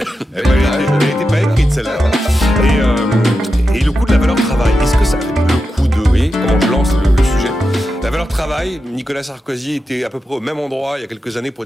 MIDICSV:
0, 0, Header, 1, 6, 480
1, 0, Start_track
1, 0, Tempo, 560748
1, 384, Time_signature, 4, 2, 24, 8
1, 8684, End_track
2, 0, Start_track
2, 0, Title_t, "Analog polysynth"
2, 0, Program_c, 0, 90
2, 382, Note_on_c, 0, 55, 88
2, 384, Note_on_c, 0, 62, 82
2, 386, Note_on_c, 0, 64, 76
2, 388, Note_on_c, 0, 72, 94
2, 1103, Note_off_c, 0, 55, 0
2, 1104, Note_off_c, 0, 62, 0
2, 1106, Note_off_c, 0, 64, 0
2, 1107, Note_off_c, 0, 72, 0
2, 1582, Note_on_c, 0, 76, 56
2, 1587, Note_on_c, 0, 72, 50
2, 1704, Note_off_c, 0, 76, 0
2, 1707, Note_off_c, 0, 72, 0
2, 1713, Note_on_c, 0, 81, 83
2, 1820, Note_off_c, 0, 81, 0
2, 1825, Note_on_c, 0, 79, 85
2, 1831, Note_on_c, 0, 76, 65
2, 1946, Note_off_c, 0, 79, 0
2, 1949, Note_off_c, 0, 76, 0
2, 1952, Note_on_c, 0, 84, 64
2, 1958, Note_on_c, 0, 81, 54
2, 2060, Note_on_c, 0, 56, 88
2, 2063, Note_on_c, 0, 60, 79
2, 2066, Note_on_c, 0, 63, 78
2, 2068, Note_on_c, 0, 70, 95
2, 2180, Note_off_c, 0, 84, 0
2, 2183, Note_off_c, 0, 81, 0
2, 2833, Note_off_c, 0, 56, 0
2, 2834, Note_off_c, 0, 60, 0
2, 2836, Note_off_c, 0, 63, 0
2, 2837, Note_off_c, 0, 70, 0
2, 3500, Note_on_c, 0, 56, 74
2, 3502, Note_on_c, 0, 60, 76
2, 3504, Note_on_c, 0, 63, 74
2, 3507, Note_on_c, 0, 70, 79
2, 3976, Note_on_c, 0, 54, 88
2, 3980, Note_on_c, 0, 62, 84
2, 3981, Note_on_c, 0, 64, 75
2, 3982, Note_off_c, 0, 56, 0
2, 3983, Note_off_c, 0, 60, 0
2, 3983, Note_on_c, 0, 69, 106
2, 3984, Note_off_c, 0, 63, 0
2, 3986, Note_off_c, 0, 70, 0
2, 4751, Note_off_c, 0, 54, 0
2, 4753, Note_off_c, 0, 62, 0
2, 4753, Note_off_c, 0, 64, 0
2, 4754, Note_off_c, 0, 69, 0
2, 5417, Note_on_c, 0, 54, 82
2, 5419, Note_on_c, 0, 62, 74
2, 5421, Note_on_c, 0, 64, 70
2, 5424, Note_on_c, 0, 69, 83
2, 5964, Note_off_c, 0, 54, 0
2, 5966, Note_off_c, 0, 62, 0
2, 5966, Note_off_c, 0, 64, 0
2, 5968, Note_off_c, 0, 69, 0
2, 6139, Note_on_c, 0, 55, 91
2, 6142, Note_on_c, 0, 60, 74
2, 6144, Note_on_c, 0, 65, 77
2, 6146, Note_on_c, 0, 69, 99
2, 6862, Note_off_c, 0, 55, 0
2, 6863, Note_off_c, 0, 60, 0
2, 6865, Note_off_c, 0, 65, 0
2, 6865, Note_off_c, 0, 69, 0
2, 7340, Note_on_c, 0, 55, 75
2, 7343, Note_on_c, 0, 59, 62
2, 7346, Note_on_c, 0, 65, 73
2, 7349, Note_on_c, 0, 69, 92
2, 7400, Note_on_c, 0, 60, 73
2, 7402, Note_off_c, 0, 59, 0
2, 7886, Note_off_c, 0, 55, 0
2, 7889, Note_off_c, 0, 65, 0
2, 7890, Note_off_c, 0, 69, 0
2, 7916, Note_off_c, 0, 60, 0
2, 8684, End_track
3, 0, Start_track
3, 0, Title_t, "Clean electric guitar"
3, 0, Program_c, 1, 27
3, 383, Note_on_c, 1, 62, 78
3, 474, Note_off_c, 1, 62, 0
3, 749, Note_on_c, 1, 60, 83
3, 830, Note_off_c, 1, 60, 0
3, 861, Note_on_c, 1, 60, 78
3, 953, Note_off_c, 1, 60, 0
3, 1229, Note_on_c, 1, 62, 71
3, 1310, Note_off_c, 1, 62, 0
3, 1341, Note_on_c, 1, 60, 60
3, 1433, Note_off_c, 1, 60, 0
3, 1710, Note_on_c, 1, 57, 77
3, 1791, Note_off_c, 1, 57, 0
3, 1820, Note_on_c, 1, 57, 83
3, 1912, Note_off_c, 1, 57, 0
3, 2190, Note_on_c, 1, 56, 73
3, 2271, Note_off_c, 1, 56, 0
3, 2303, Note_on_c, 1, 58, 89
3, 2394, Note_off_c, 1, 58, 0
3, 2668, Note_on_c, 1, 57, 81
3, 2750, Note_off_c, 1, 57, 0
3, 2908, Note_on_c, 1, 56, 83
3, 2989, Note_off_c, 1, 56, 0
3, 3146, Note_on_c, 1, 55, 73
3, 3229, Note_off_c, 1, 55, 0
3, 3388, Note_on_c, 1, 57, 72
3, 3470, Note_off_c, 1, 57, 0
3, 3501, Note_on_c, 1, 56, 74
3, 3593, Note_off_c, 1, 56, 0
3, 3742, Note_on_c, 1, 58, 93
3, 3834, Note_off_c, 1, 58, 0
3, 4110, Note_on_c, 1, 62, 79
3, 4191, Note_off_c, 1, 62, 0
3, 4224, Note_on_c, 1, 64, 73
3, 4315, Note_off_c, 1, 64, 0
3, 4593, Note_on_c, 1, 62, 83
3, 4673, Note_off_c, 1, 62, 0
3, 4702, Note_on_c, 1, 60, 81
3, 4794, Note_off_c, 1, 60, 0
3, 5070, Note_on_c, 1, 60, 77
3, 5151, Note_off_c, 1, 60, 0
3, 5185, Note_on_c, 1, 59, 69
3, 5275, Note_off_c, 1, 59, 0
3, 5551, Note_on_c, 1, 57, 83
3, 5632, Note_off_c, 1, 57, 0
3, 5664, Note_on_c, 1, 57, 82
3, 5755, Note_off_c, 1, 57, 0
3, 6031, Note_on_c, 1, 55, 70
3, 6111, Note_off_c, 1, 55, 0
3, 6144, Note_on_c, 1, 55, 96
3, 6235, Note_off_c, 1, 55, 0
3, 6509, Note_on_c, 1, 57, 76
3, 6591, Note_off_c, 1, 57, 0
3, 6752, Note_on_c, 1, 60, 86
3, 6832, Note_off_c, 1, 60, 0
3, 6990, Note_on_c, 1, 57, 76
3, 7071, Note_off_c, 1, 57, 0
3, 7232, Note_on_c, 1, 57, 72
3, 7312, Note_off_c, 1, 57, 0
3, 7344, Note_on_c, 1, 60, 75
3, 7435, Note_off_c, 1, 60, 0
3, 7582, Note_on_c, 1, 62, 91
3, 7674, Note_off_c, 1, 62, 0
3, 7949, Note_on_c, 1, 62, 75
3, 8030, Note_off_c, 1, 62, 0
3, 8684, End_track
4, 0, Start_track
4, 0, Title_t, "Analog synth bass"
4, 0, Program_c, 2, 38
4, 386, Note_on_c, 2, 38, 101
4, 566, Note_off_c, 2, 38, 0
4, 750, Note_on_c, 2, 50, 84
4, 931, Note_off_c, 2, 50, 0
4, 1102, Note_on_c, 2, 45, 97
4, 1342, Note_on_c, 2, 50, 91
4, 1354, Note_off_c, 2, 45, 0
4, 1524, Note_off_c, 2, 50, 0
4, 1708, Note_on_c, 2, 38, 93
4, 1795, Note_off_c, 2, 38, 0
4, 1950, Note_on_c, 2, 38, 91
4, 2036, Note_off_c, 2, 38, 0
4, 2061, Note_on_c, 2, 34, 89
4, 2158, Note_off_c, 2, 34, 0
4, 2192, Note_on_c, 2, 35, 83
4, 2277, Note_off_c, 2, 35, 0
4, 2304, Note_on_c, 2, 34, 97
4, 2485, Note_off_c, 2, 34, 0
4, 2669, Note_on_c, 2, 46, 97
4, 2851, Note_off_c, 2, 46, 0
4, 3019, Note_on_c, 2, 34, 94
4, 3202, Note_off_c, 2, 34, 0
4, 3262, Note_on_c, 2, 34, 87
4, 3444, Note_off_c, 2, 34, 0
4, 3502, Note_on_c, 2, 36, 97
4, 3684, Note_off_c, 2, 36, 0
4, 3869, Note_on_c, 2, 31, 76
4, 3955, Note_off_c, 2, 31, 0
4, 3980, Note_on_c, 2, 28, 95
4, 4077, Note_off_c, 2, 28, 0
4, 4108, Note_on_c, 2, 29, 90
4, 4194, Note_off_c, 2, 29, 0
4, 4223, Note_on_c, 2, 28, 92
4, 4405, Note_off_c, 2, 28, 0
4, 4591, Note_on_c, 2, 40, 88
4, 4772, Note_off_c, 2, 40, 0
4, 4942, Note_on_c, 2, 38, 89
4, 5124, Note_off_c, 2, 38, 0
4, 5182, Note_on_c, 2, 40, 96
4, 5364, Note_off_c, 2, 40, 0
4, 5550, Note_on_c, 2, 33, 89
4, 5636, Note_off_c, 2, 33, 0
4, 5788, Note_on_c, 2, 33, 92
4, 5874, Note_off_c, 2, 33, 0
4, 5901, Note_on_c, 2, 33, 90
4, 5998, Note_off_c, 2, 33, 0
4, 6033, Note_on_c, 2, 32, 84
4, 6117, Note_off_c, 2, 32, 0
4, 6146, Note_on_c, 2, 31, 97
4, 6326, Note_off_c, 2, 31, 0
4, 6511, Note_on_c, 2, 43, 94
4, 6692, Note_off_c, 2, 43, 0
4, 6866, Note_on_c, 2, 33, 100
4, 7046, Note_off_c, 2, 33, 0
4, 7103, Note_on_c, 2, 31, 98
4, 7285, Note_off_c, 2, 31, 0
4, 7345, Note_on_c, 2, 31, 78
4, 7526, Note_off_c, 2, 31, 0
4, 7714, Note_on_c, 2, 33, 85
4, 7798, Note_off_c, 2, 33, 0
4, 7825, Note_on_c, 2, 33, 94
4, 7921, Note_off_c, 2, 33, 0
4, 7956, Note_on_c, 2, 32, 85
4, 8039, Note_off_c, 2, 32, 0
4, 8684, End_track
5, 0, Start_track
5, 0, Title_t, "Muted clean electric guitar strokes"
5, 622, Note_on_c, 9, 29, 46
5, 708, Note_off_c, 9, 29, 0
5, 990, Note_on_c, 9, 29, 50
5, 1075, Note_off_c, 9, 29, 0
5, 1470, Note_on_c, 9, 29, 43
5, 1556, Note_off_c, 9, 29, 0
5, 2063, Note_on_c, 9, 29, 42
5, 2149, Note_off_c, 9, 29, 0
5, 2541, Note_on_c, 9, 29, 45
5, 2627, Note_off_c, 9, 29, 0
5, 3021, Note_on_c, 9, 29, 45
5, 3107, Note_off_c, 9, 29, 0
5, 3261, Note_on_c, 9, 29, 44
5, 3346, Note_off_c, 9, 29, 0
5, 3982, Note_on_c, 9, 29, 43
5, 4068, Note_off_c, 9, 29, 0
5, 4465, Note_on_c, 9, 29, 44
5, 4551, Note_off_c, 9, 29, 0
5, 4829, Note_on_c, 9, 29, 49
5, 4915, Note_off_c, 9, 29, 0
5, 5310, Note_on_c, 9, 29, 50
5, 5396, Note_off_c, 9, 29, 0
5, 5905, Note_on_c, 9, 29, 43
5, 5990, Note_off_c, 9, 29, 0
5, 6384, Note_on_c, 9, 29, 40
5, 6470, Note_off_c, 9, 29, 0
5, 6864, Note_on_c, 9, 29, 46
5, 6950, Note_off_c, 9, 29, 0
5, 7104, Note_on_c, 9, 29, 42
5, 7190, Note_off_c, 9, 29, 0
5, 7823, Note_on_c, 9, 29, 44
5, 7909, Note_off_c, 9, 29, 0
5, 8684, End_track
6, 0, Start_track
6, 0, Title_t, "Drums"
6, 385, Note_on_c, 9, 36, 127
6, 385, Note_on_c, 9, 42, 101
6, 385, Note_on_c, 9, 54, 50
6, 470, Note_off_c, 9, 36, 0
6, 471, Note_off_c, 9, 42, 0
6, 471, Note_off_c, 9, 54, 0
6, 514, Note_on_c, 9, 42, 37
6, 599, Note_off_c, 9, 42, 0
6, 622, Note_on_c, 9, 54, 58
6, 624, Note_on_c, 9, 42, 78
6, 707, Note_off_c, 9, 54, 0
6, 710, Note_off_c, 9, 42, 0
6, 753, Note_on_c, 9, 42, 47
6, 839, Note_off_c, 9, 42, 0
6, 857, Note_on_c, 9, 54, 93
6, 867, Note_on_c, 9, 42, 92
6, 869, Note_on_c, 9, 38, 118
6, 873, Note_on_c, 9, 39, 96
6, 943, Note_off_c, 9, 54, 0
6, 952, Note_off_c, 9, 42, 0
6, 955, Note_off_c, 9, 38, 0
6, 958, Note_off_c, 9, 39, 0
6, 1102, Note_on_c, 9, 54, 50
6, 1107, Note_on_c, 9, 42, 77
6, 1188, Note_off_c, 9, 54, 0
6, 1193, Note_off_c, 9, 42, 0
6, 1233, Note_on_c, 9, 42, 54
6, 1318, Note_off_c, 9, 42, 0
6, 1338, Note_on_c, 9, 54, 62
6, 1342, Note_on_c, 9, 42, 77
6, 1343, Note_on_c, 9, 36, 102
6, 1424, Note_off_c, 9, 54, 0
6, 1427, Note_off_c, 9, 42, 0
6, 1429, Note_off_c, 9, 36, 0
6, 1571, Note_on_c, 9, 54, 44
6, 1586, Note_on_c, 9, 42, 73
6, 1656, Note_off_c, 9, 54, 0
6, 1672, Note_off_c, 9, 42, 0
6, 1712, Note_on_c, 9, 42, 62
6, 1797, Note_off_c, 9, 42, 0
6, 1823, Note_on_c, 9, 42, 103
6, 1827, Note_on_c, 9, 54, 88
6, 1830, Note_on_c, 9, 38, 124
6, 1834, Note_on_c, 9, 39, 91
6, 1909, Note_off_c, 9, 42, 0
6, 1912, Note_off_c, 9, 54, 0
6, 1916, Note_off_c, 9, 38, 0
6, 1920, Note_off_c, 9, 39, 0
6, 2064, Note_on_c, 9, 54, 44
6, 2066, Note_on_c, 9, 42, 73
6, 2150, Note_off_c, 9, 54, 0
6, 2152, Note_off_c, 9, 42, 0
6, 2191, Note_on_c, 9, 36, 95
6, 2192, Note_on_c, 9, 42, 57
6, 2277, Note_off_c, 9, 36, 0
6, 2278, Note_off_c, 9, 42, 0
6, 2304, Note_on_c, 9, 36, 116
6, 2305, Note_on_c, 9, 42, 96
6, 2306, Note_on_c, 9, 54, 48
6, 2389, Note_off_c, 9, 36, 0
6, 2390, Note_off_c, 9, 42, 0
6, 2391, Note_off_c, 9, 54, 0
6, 2432, Note_on_c, 9, 42, 34
6, 2518, Note_off_c, 9, 42, 0
6, 2541, Note_on_c, 9, 54, 59
6, 2544, Note_on_c, 9, 42, 85
6, 2627, Note_off_c, 9, 54, 0
6, 2630, Note_off_c, 9, 42, 0
6, 2664, Note_on_c, 9, 54, 34
6, 2671, Note_on_c, 9, 42, 49
6, 2750, Note_off_c, 9, 54, 0
6, 2757, Note_off_c, 9, 42, 0
6, 2776, Note_on_c, 9, 54, 89
6, 2784, Note_on_c, 9, 42, 89
6, 2786, Note_on_c, 9, 38, 118
6, 2790, Note_on_c, 9, 39, 96
6, 2862, Note_off_c, 9, 54, 0
6, 2869, Note_off_c, 9, 42, 0
6, 2872, Note_off_c, 9, 38, 0
6, 2876, Note_off_c, 9, 39, 0
6, 2910, Note_on_c, 9, 54, 36
6, 2996, Note_off_c, 9, 54, 0
6, 3020, Note_on_c, 9, 54, 52
6, 3025, Note_on_c, 9, 42, 78
6, 3105, Note_off_c, 9, 54, 0
6, 3110, Note_off_c, 9, 42, 0
6, 3149, Note_on_c, 9, 42, 54
6, 3235, Note_off_c, 9, 42, 0
6, 3258, Note_on_c, 9, 54, 57
6, 3259, Note_on_c, 9, 42, 77
6, 3261, Note_on_c, 9, 36, 110
6, 3343, Note_off_c, 9, 54, 0
6, 3344, Note_off_c, 9, 42, 0
6, 3347, Note_off_c, 9, 36, 0
6, 3492, Note_on_c, 9, 54, 50
6, 3502, Note_on_c, 9, 36, 104
6, 3503, Note_on_c, 9, 42, 76
6, 3577, Note_off_c, 9, 54, 0
6, 3588, Note_off_c, 9, 36, 0
6, 3589, Note_off_c, 9, 42, 0
6, 3630, Note_on_c, 9, 42, 59
6, 3715, Note_off_c, 9, 42, 0
6, 3741, Note_on_c, 9, 42, 105
6, 3745, Note_on_c, 9, 54, 80
6, 3748, Note_on_c, 9, 38, 117
6, 3752, Note_on_c, 9, 39, 91
6, 3827, Note_off_c, 9, 42, 0
6, 3831, Note_off_c, 9, 54, 0
6, 3834, Note_off_c, 9, 38, 0
6, 3838, Note_off_c, 9, 39, 0
6, 3980, Note_on_c, 9, 36, 89
6, 3982, Note_on_c, 9, 54, 45
6, 3983, Note_on_c, 9, 42, 73
6, 4065, Note_off_c, 9, 36, 0
6, 4068, Note_off_c, 9, 42, 0
6, 4068, Note_off_c, 9, 54, 0
6, 4110, Note_on_c, 9, 54, 33
6, 4111, Note_on_c, 9, 42, 53
6, 4196, Note_off_c, 9, 42, 0
6, 4196, Note_off_c, 9, 54, 0
6, 4222, Note_on_c, 9, 42, 115
6, 4223, Note_on_c, 9, 36, 112
6, 4223, Note_on_c, 9, 54, 50
6, 4307, Note_off_c, 9, 42, 0
6, 4308, Note_off_c, 9, 36, 0
6, 4309, Note_off_c, 9, 54, 0
6, 4350, Note_on_c, 9, 42, 35
6, 4435, Note_off_c, 9, 42, 0
6, 4462, Note_on_c, 9, 54, 53
6, 4463, Note_on_c, 9, 42, 86
6, 4547, Note_off_c, 9, 54, 0
6, 4549, Note_off_c, 9, 42, 0
6, 4584, Note_on_c, 9, 54, 34
6, 4589, Note_on_c, 9, 42, 52
6, 4670, Note_off_c, 9, 54, 0
6, 4675, Note_off_c, 9, 42, 0
6, 4698, Note_on_c, 9, 54, 94
6, 4703, Note_on_c, 9, 42, 89
6, 4705, Note_on_c, 9, 38, 124
6, 4709, Note_on_c, 9, 39, 90
6, 4784, Note_off_c, 9, 54, 0
6, 4788, Note_off_c, 9, 42, 0
6, 4791, Note_off_c, 9, 38, 0
6, 4795, Note_off_c, 9, 39, 0
6, 4832, Note_on_c, 9, 54, 36
6, 4917, Note_off_c, 9, 54, 0
6, 4941, Note_on_c, 9, 54, 51
6, 4944, Note_on_c, 9, 42, 84
6, 5027, Note_off_c, 9, 54, 0
6, 5029, Note_off_c, 9, 42, 0
6, 5069, Note_on_c, 9, 42, 49
6, 5155, Note_off_c, 9, 42, 0
6, 5177, Note_on_c, 9, 54, 57
6, 5178, Note_on_c, 9, 42, 85
6, 5182, Note_on_c, 9, 36, 110
6, 5262, Note_off_c, 9, 54, 0
6, 5264, Note_off_c, 9, 42, 0
6, 5267, Note_off_c, 9, 36, 0
6, 5411, Note_on_c, 9, 54, 51
6, 5425, Note_on_c, 9, 42, 73
6, 5497, Note_off_c, 9, 54, 0
6, 5510, Note_off_c, 9, 42, 0
6, 5550, Note_on_c, 9, 42, 59
6, 5636, Note_off_c, 9, 42, 0
6, 5662, Note_on_c, 9, 42, 107
6, 5665, Note_on_c, 9, 54, 90
6, 5669, Note_on_c, 9, 38, 115
6, 5673, Note_on_c, 9, 39, 88
6, 5748, Note_off_c, 9, 42, 0
6, 5751, Note_off_c, 9, 54, 0
6, 5755, Note_off_c, 9, 38, 0
6, 5759, Note_off_c, 9, 39, 0
6, 5903, Note_on_c, 9, 54, 51
6, 5904, Note_on_c, 9, 42, 69
6, 5988, Note_off_c, 9, 54, 0
6, 5990, Note_off_c, 9, 42, 0
6, 6032, Note_on_c, 9, 36, 94
6, 6033, Note_on_c, 9, 42, 57
6, 6033, Note_on_c, 9, 54, 29
6, 6118, Note_off_c, 9, 36, 0
6, 6118, Note_off_c, 9, 42, 0
6, 6118, Note_off_c, 9, 54, 0
6, 6143, Note_on_c, 9, 42, 103
6, 6145, Note_on_c, 9, 36, 113
6, 6147, Note_on_c, 9, 54, 51
6, 6229, Note_off_c, 9, 42, 0
6, 6230, Note_off_c, 9, 36, 0
6, 6232, Note_off_c, 9, 54, 0
6, 6273, Note_on_c, 9, 42, 37
6, 6358, Note_off_c, 9, 42, 0
6, 6384, Note_on_c, 9, 54, 54
6, 6386, Note_on_c, 9, 42, 73
6, 6469, Note_off_c, 9, 54, 0
6, 6472, Note_off_c, 9, 42, 0
6, 6505, Note_on_c, 9, 54, 35
6, 6516, Note_on_c, 9, 42, 47
6, 6590, Note_off_c, 9, 54, 0
6, 6602, Note_off_c, 9, 42, 0
6, 6620, Note_on_c, 9, 54, 90
6, 6628, Note_on_c, 9, 42, 86
6, 6631, Note_on_c, 9, 38, 122
6, 6634, Note_on_c, 9, 39, 91
6, 6705, Note_off_c, 9, 54, 0
6, 6714, Note_off_c, 9, 42, 0
6, 6716, Note_off_c, 9, 38, 0
6, 6720, Note_off_c, 9, 39, 0
6, 6863, Note_on_c, 9, 54, 53
6, 6868, Note_on_c, 9, 42, 77
6, 6949, Note_off_c, 9, 54, 0
6, 6954, Note_off_c, 9, 42, 0
6, 6993, Note_on_c, 9, 42, 51
6, 7078, Note_off_c, 9, 42, 0
6, 7101, Note_on_c, 9, 54, 59
6, 7102, Note_on_c, 9, 42, 71
6, 7104, Note_on_c, 9, 36, 102
6, 7187, Note_off_c, 9, 42, 0
6, 7187, Note_off_c, 9, 54, 0
6, 7190, Note_off_c, 9, 36, 0
6, 7236, Note_on_c, 9, 42, 34
6, 7321, Note_off_c, 9, 42, 0
6, 7332, Note_on_c, 9, 54, 51
6, 7345, Note_on_c, 9, 36, 108
6, 7346, Note_on_c, 9, 42, 72
6, 7418, Note_off_c, 9, 54, 0
6, 7431, Note_off_c, 9, 36, 0
6, 7432, Note_off_c, 9, 42, 0
6, 7474, Note_on_c, 9, 42, 60
6, 7560, Note_off_c, 9, 42, 0
6, 7586, Note_on_c, 9, 42, 104
6, 7586, Note_on_c, 9, 54, 79
6, 7593, Note_on_c, 9, 38, 115
6, 7597, Note_on_c, 9, 39, 85
6, 7671, Note_off_c, 9, 42, 0
6, 7672, Note_off_c, 9, 54, 0
6, 7678, Note_off_c, 9, 38, 0
6, 7682, Note_off_c, 9, 39, 0
6, 7715, Note_on_c, 9, 42, 36
6, 7801, Note_off_c, 9, 42, 0
6, 7824, Note_on_c, 9, 36, 93
6, 7825, Note_on_c, 9, 54, 45
6, 7829, Note_on_c, 9, 46, 73
6, 7910, Note_off_c, 9, 36, 0
6, 7911, Note_off_c, 9, 54, 0
6, 7914, Note_off_c, 9, 46, 0
6, 7954, Note_on_c, 9, 54, 29
6, 7955, Note_on_c, 9, 36, 85
6, 7957, Note_on_c, 9, 42, 51
6, 8039, Note_off_c, 9, 54, 0
6, 8040, Note_off_c, 9, 36, 0
6, 8043, Note_off_c, 9, 42, 0
6, 8684, End_track
0, 0, End_of_file